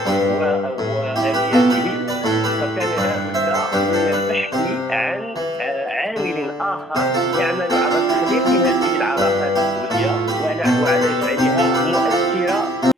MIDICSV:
0, 0, Header, 1, 2, 480
1, 0, Start_track
1, 0, Key_signature, 0, "major"
1, 0, Tempo, 725514
1, 44, Time_signature, 3, 2, 24, 8
1, 1965, Tempo, 757576
1, 2445, Tempo, 810811
1, 3885, Tempo, 774194
1, 4845, Tempo, 729927
1, 8269, End_track
2, 0, Start_track
2, 0, Title_t, "Harpsichord"
2, 0, Program_c, 0, 6
2, 37, Note_on_c, 0, 43, 78
2, 43, Note_on_c, 0, 71, 99
2, 53, Note_on_c, 0, 67, 86
2, 423, Note_off_c, 0, 43, 0
2, 519, Note_on_c, 0, 45, 65
2, 657, Note_off_c, 0, 71, 0
2, 743, Note_off_c, 0, 67, 0
2, 766, Note_on_c, 0, 67, 97
2, 774, Note_on_c, 0, 64, 70
2, 883, Note_off_c, 0, 64, 0
2, 884, Note_off_c, 0, 67, 0
2, 885, Note_on_c, 0, 71, 98
2, 892, Note_on_c, 0, 67, 66
2, 909, Note_off_c, 0, 45, 0
2, 1002, Note_off_c, 0, 67, 0
2, 1004, Note_on_c, 0, 47, 70
2, 1007, Note_off_c, 0, 71, 0
2, 1012, Note_on_c, 0, 69, 106
2, 1019, Note_on_c, 0, 65, 82
2, 1126, Note_off_c, 0, 65, 0
2, 1126, Note_on_c, 0, 71, 91
2, 1131, Note_off_c, 0, 69, 0
2, 1137, Note_on_c, 0, 67, 75
2, 1330, Note_off_c, 0, 71, 0
2, 1355, Note_off_c, 0, 67, 0
2, 1375, Note_on_c, 0, 74, 98
2, 1387, Note_off_c, 0, 47, 0
2, 1389, Note_on_c, 0, 71, 75
2, 1480, Note_on_c, 0, 45, 67
2, 1489, Note_off_c, 0, 71, 0
2, 1490, Note_off_c, 0, 74, 0
2, 1492, Note_on_c, 0, 69, 107
2, 1496, Note_on_c, 0, 64, 76
2, 1601, Note_off_c, 0, 64, 0
2, 1607, Note_off_c, 0, 69, 0
2, 1614, Note_on_c, 0, 71, 94
2, 1621, Note_on_c, 0, 67, 69
2, 1836, Note_off_c, 0, 67, 0
2, 1848, Note_off_c, 0, 71, 0
2, 1855, Note_on_c, 0, 72, 96
2, 1865, Note_on_c, 0, 69, 69
2, 1866, Note_off_c, 0, 45, 0
2, 1965, Note_on_c, 0, 43, 66
2, 1968, Note_off_c, 0, 69, 0
2, 1969, Note_on_c, 0, 74, 98
2, 1971, Note_off_c, 0, 72, 0
2, 1980, Note_on_c, 0, 71, 71
2, 2194, Note_off_c, 0, 71, 0
2, 2200, Note_on_c, 0, 76, 80
2, 2204, Note_off_c, 0, 74, 0
2, 2205, Note_on_c, 0, 72, 71
2, 2316, Note_off_c, 0, 72, 0
2, 2322, Note_off_c, 0, 76, 0
2, 2328, Note_on_c, 0, 72, 79
2, 2334, Note_on_c, 0, 69, 57
2, 2349, Note_off_c, 0, 43, 0
2, 2439, Note_on_c, 0, 43, 58
2, 2443, Note_off_c, 0, 69, 0
2, 2443, Note_on_c, 0, 71, 86
2, 2447, Note_off_c, 0, 72, 0
2, 2452, Note_on_c, 0, 67, 69
2, 2557, Note_off_c, 0, 67, 0
2, 2560, Note_off_c, 0, 71, 0
2, 2565, Note_on_c, 0, 72, 77
2, 2573, Note_on_c, 0, 69, 60
2, 2676, Note_off_c, 0, 69, 0
2, 2677, Note_on_c, 0, 74, 74
2, 2680, Note_off_c, 0, 72, 0
2, 2684, Note_on_c, 0, 71, 55
2, 2820, Note_off_c, 0, 43, 0
2, 2904, Note_off_c, 0, 71, 0
2, 2915, Note_on_c, 0, 48, 52
2, 2916, Note_on_c, 0, 72, 68
2, 2917, Note_off_c, 0, 74, 0
2, 2927, Note_on_c, 0, 67, 55
2, 3307, Note_off_c, 0, 48, 0
2, 3410, Note_on_c, 0, 52, 53
2, 3793, Note_off_c, 0, 52, 0
2, 3887, Note_on_c, 0, 50, 51
2, 4116, Note_off_c, 0, 67, 0
2, 4135, Note_off_c, 0, 72, 0
2, 4280, Note_off_c, 0, 50, 0
2, 4374, Note_on_c, 0, 48, 65
2, 4381, Note_on_c, 0, 67, 90
2, 4381, Note_on_c, 0, 72, 103
2, 4489, Note_off_c, 0, 67, 0
2, 4493, Note_on_c, 0, 69, 94
2, 4496, Note_off_c, 0, 72, 0
2, 4506, Note_on_c, 0, 65, 67
2, 4609, Note_on_c, 0, 71, 86
2, 4610, Note_off_c, 0, 65, 0
2, 4611, Note_off_c, 0, 69, 0
2, 4618, Note_on_c, 0, 67, 70
2, 4751, Note_off_c, 0, 48, 0
2, 4810, Note_off_c, 0, 71, 0
2, 4833, Note_off_c, 0, 67, 0
2, 4839, Note_on_c, 0, 60, 74
2, 4841, Note_on_c, 0, 69, 101
2, 4854, Note_on_c, 0, 65, 82
2, 4965, Note_off_c, 0, 65, 0
2, 4967, Note_off_c, 0, 69, 0
2, 4976, Note_on_c, 0, 65, 89
2, 4980, Note_on_c, 0, 62, 70
2, 5089, Note_off_c, 0, 62, 0
2, 5096, Note_off_c, 0, 65, 0
2, 5097, Note_on_c, 0, 67, 91
2, 5100, Note_on_c, 0, 64, 65
2, 5202, Note_off_c, 0, 64, 0
2, 5210, Note_on_c, 0, 64, 90
2, 5212, Note_off_c, 0, 60, 0
2, 5216, Note_off_c, 0, 67, 0
2, 5220, Note_on_c, 0, 60, 69
2, 5330, Note_off_c, 0, 60, 0
2, 5333, Note_off_c, 0, 64, 0
2, 5333, Note_on_c, 0, 53, 72
2, 5341, Note_on_c, 0, 65, 100
2, 5346, Note_on_c, 0, 60, 85
2, 5453, Note_off_c, 0, 60, 0
2, 5459, Note_off_c, 0, 65, 0
2, 5462, Note_on_c, 0, 67, 98
2, 5476, Note_on_c, 0, 64, 74
2, 5571, Note_on_c, 0, 69, 98
2, 5579, Note_off_c, 0, 64, 0
2, 5580, Note_off_c, 0, 67, 0
2, 5580, Note_on_c, 0, 65, 70
2, 5722, Note_off_c, 0, 53, 0
2, 5780, Note_off_c, 0, 69, 0
2, 5805, Note_off_c, 0, 65, 0
2, 5806, Note_on_c, 0, 43, 68
2, 5808, Note_on_c, 0, 71, 109
2, 5822, Note_on_c, 0, 67, 81
2, 6045, Note_off_c, 0, 67, 0
2, 6055, Note_off_c, 0, 71, 0
2, 6059, Note_on_c, 0, 67, 98
2, 6068, Note_on_c, 0, 64, 81
2, 6195, Note_off_c, 0, 43, 0
2, 6286, Note_off_c, 0, 64, 0
2, 6288, Note_on_c, 0, 45, 72
2, 6292, Note_on_c, 0, 69, 102
2, 6298, Note_off_c, 0, 67, 0
2, 6308, Note_on_c, 0, 65, 88
2, 6498, Note_off_c, 0, 69, 0
2, 6526, Note_off_c, 0, 65, 0
2, 6534, Note_on_c, 0, 71, 91
2, 6545, Note_on_c, 0, 67, 77
2, 6677, Note_off_c, 0, 45, 0
2, 6767, Note_off_c, 0, 67, 0
2, 6772, Note_on_c, 0, 47, 79
2, 6778, Note_off_c, 0, 71, 0
2, 6781, Note_on_c, 0, 72, 124
2, 6791, Note_on_c, 0, 69, 86
2, 6899, Note_off_c, 0, 69, 0
2, 6902, Note_off_c, 0, 72, 0
2, 6915, Note_on_c, 0, 71, 102
2, 6926, Note_on_c, 0, 67, 83
2, 7018, Note_on_c, 0, 72, 93
2, 7025, Note_on_c, 0, 69, 82
2, 7026, Note_off_c, 0, 67, 0
2, 7028, Note_off_c, 0, 71, 0
2, 7134, Note_off_c, 0, 69, 0
2, 7139, Note_off_c, 0, 72, 0
2, 7150, Note_on_c, 0, 74, 103
2, 7158, Note_off_c, 0, 47, 0
2, 7160, Note_on_c, 0, 71, 77
2, 7255, Note_on_c, 0, 48, 80
2, 7261, Note_off_c, 0, 71, 0
2, 7262, Note_on_c, 0, 72, 114
2, 7263, Note_off_c, 0, 74, 0
2, 7271, Note_on_c, 0, 67, 88
2, 7375, Note_off_c, 0, 67, 0
2, 7378, Note_off_c, 0, 72, 0
2, 7391, Note_on_c, 0, 69, 110
2, 7399, Note_on_c, 0, 65, 83
2, 7498, Note_off_c, 0, 65, 0
2, 7500, Note_on_c, 0, 71, 97
2, 7502, Note_off_c, 0, 69, 0
2, 7509, Note_on_c, 0, 67, 74
2, 7613, Note_off_c, 0, 67, 0
2, 7616, Note_off_c, 0, 71, 0
2, 7622, Note_on_c, 0, 67, 116
2, 7632, Note_on_c, 0, 64, 82
2, 7636, Note_off_c, 0, 48, 0
2, 7734, Note_off_c, 0, 64, 0
2, 7735, Note_on_c, 0, 60, 77
2, 7737, Note_off_c, 0, 67, 0
2, 7739, Note_on_c, 0, 69, 119
2, 7746, Note_on_c, 0, 65, 77
2, 7939, Note_off_c, 0, 69, 0
2, 7962, Note_off_c, 0, 65, 0
2, 7980, Note_on_c, 0, 67, 101
2, 7988, Note_on_c, 0, 64, 79
2, 8114, Note_off_c, 0, 60, 0
2, 8178, Note_off_c, 0, 67, 0
2, 8200, Note_off_c, 0, 64, 0
2, 8210, Note_on_c, 0, 48, 87
2, 8212, Note_on_c, 0, 65, 108
2, 8224, Note_on_c, 0, 60, 84
2, 8269, Note_off_c, 0, 48, 0
2, 8269, Note_off_c, 0, 60, 0
2, 8269, Note_off_c, 0, 65, 0
2, 8269, End_track
0, 0, End_of_file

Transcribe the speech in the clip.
وآلياته. فكان لا بد من البحث عن آه، عامل آخر يعمل على تخليق هذه العلاقات الدولية وعلى جعلها مؤثرة